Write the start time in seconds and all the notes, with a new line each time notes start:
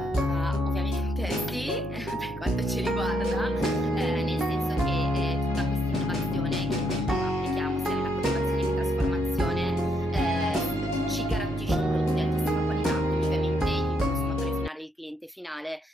Already playing: F#1 B2 F#3 D#4 F#4
0.14 C#2 C#3 C#5, kick, closed hi-hat
0.53 G#3, closed hi-hat
0.92 F4, closed hi-hat
1.29 G#1 G#4, snare, closed hi-hat
1.68 F4 C#5, closed hi-hat
2.07 G#4 A#5, closed hi-hat
2.45 B1 B2 D#3 G#3 B3 G#4, kick, closed hi-hat
2.84 G#3 A#4, closed hi-hat
3.23 B3, snare, closed hi-hat
3.60 D#2 D#4 G#4, snare, closed hi-hat
3.99 B3, closed hi-hat
4.38 D#4 F#4, closed hi-hat
4.76 C#2 C#3 F3 C#4 F4, kick, closed hi-hat
5.16 G#3, closed hi-hat
5.54 C#3, snare, closed hi-hat
5.93 G#1 G#3, snare
6.13 snare
6.31 C#3
6.51 snare
6.70 G#3, snare
6.89 snare
7.08 F#1 F#3 A#3 C#4 F#4 G#4, kick, crash
7.46 C#4, closed hi-hat
7.85 F#3 G#4, closed hi-hat
8.23 C#2 C#4 A#4, snare, closed hi-hat
8.62 F#3, closed hi-hat
9.00 C#4, kick, closed hi-hat
9.38 F1 D#3 F3 G#3 C#4 F4 G#4, kick, closed hi-hat
9.77 F4, closed hi-hat
10.16 C#4 G#5, kick, closed hi-hat
10.54 G#1 F4 F5, snare, closed hi-hat
10.92 C#4, closed hi-hat
11.30 F4, kick, closed hi-hat
11.69 D#2 D#3 C4 F#4 G#4, kick, closed hi-hat
12.07 C4, closed hi-hat
12.46 D#3 G#4, closed hi-hat
12.84 D#2 C4 A#4, snare, closed hi-hat
13.23 D#3, closed hi-hat
13.60 C4 G#4, kick, closed hi-hat
13.99 C#2 C#3 F#3 A#3 F#4 C#5, kick, closed hi-hat
14.38 A#4, closed hi-hat